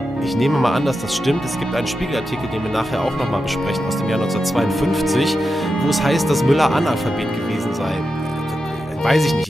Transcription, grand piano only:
Already playing: C#2 G#2 G#3 C#4 G#4
0.16 F#2
0.35 A#3
0.54 C#4 F#4
0.72 A#1
0.91 A#3
1.10 C#4 F#4
1.28 B1
1.46 B2
1.64 D#4
1.83 G#4
2.01 D#4
2.20 G#3
2.37 C2
2.55 A3
2.74 D#4 F#4
2.92 C#2
3.10 G#3
3.28 C#4 F4
3.45 F#2
3.63 C#3
3.82 C#4
4.00 A#4
4.18 F#4
4.37 C#4
4.55 G2
4.74 D#3
4.91 D#4
5.09 G4
5.27 A#4
5.44 D#4
5.62 F2
5.80 G#3
5.97 D4 G#4
6.15 D#2
6.33 A#3
6.53 D#4 G4
6.70 G#2
6.88 C4
7.06 F4 G#4
7.24 A#2
7.43 A#3
7.62 D4 G#4
7.81 D#2
8.00 A#2
8.20 D#4
8.40 A#4
8.60 G4
8.79 D#4
8.98 D#2
9.26 A#3

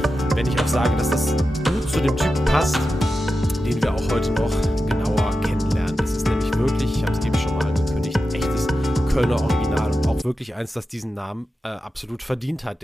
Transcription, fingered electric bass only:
0.04 C2
0.31 C2
0.58 D2
0.85 D2
1.66 C2
2.20 D2
2.62 D2
2.89 F#1
3.01 G1
3.83 F1
4.37 G1
4.64 G1
4.91 A1
5.18 G1
5.99 G1
6.53 A1
6.95 A1
7.22 C2
7.34 D2
8.15 A1
8.69 C2
8.96 C2
9.23 D2
9.50 D2

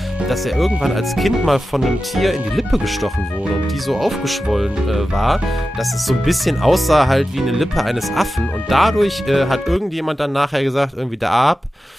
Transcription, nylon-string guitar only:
0.20 C#4 F#4 A#4
0.84 C#4 F#4 C#5
1.17 F#4 G#4 A#4
1.33 F#4 G#4 A#4
1.83 F#4 G#4 A#4
2.15 F#4 G#4 A#4
2.80 D#4 G#4 B4
3.45 D#4 G#4 B4
4.10 C#4 F#4 A#4
4.76 C#4 F#4 G#4
5.42 E4 G#4 B4
6.07 E4 G#4 B4
6.72 D#4 F#4 B4
7.37 D#4 F#4 B4
8.02 D#4 G#4 B4
8.67 D#4 G#4 C#5
9.33 C#4 F#4 A#4

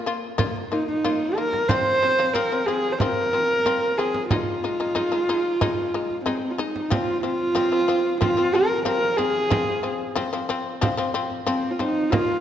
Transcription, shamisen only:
0.06 A#3 F4
0.38 A#3 F4
0.72 A#3 F4
1.04 A#3 F4
1.38 A#3 F4
1.70 F3 C4
2.03 F3 C4
2.19 F3 C4
2.35 F3 C4
2.52 F3 C4
2.68 F3 C4
3.01 F3 C4
3.33 F3 C4
3.66 F3 C4
3.99 F3 C4
4.31 G#3 D#4
4.64 G#3 D#4
4.80 G#3 D#4
4.95 G#3 D#4
5.12 G#3 D#4
5.29 G#3 D#4
5.61 G#3 D#4
5.94 G#3 D#4
6.26 G#3 D#4
6.58 G#3 D#4
6.90 F3 C4
7.23 F3 C4
7.55 F3 C4
7.72 F3 C4
7.88 F3 C4
8.21 F3 C4
8.37 F3 C4
8.54 F3 C4
8.85 F3 C4
9.18 F3 C4
9.50 F3 C4
9.83 F3 C4
10.16 F3 C4
10.33 F3 C4
10.49 F3 C4
10.81 F3 C4
10.97 F3 C4
11.14 F3 C4
11.46 F3 C4
11.79 F3 C4
12.12 D#3 A#3

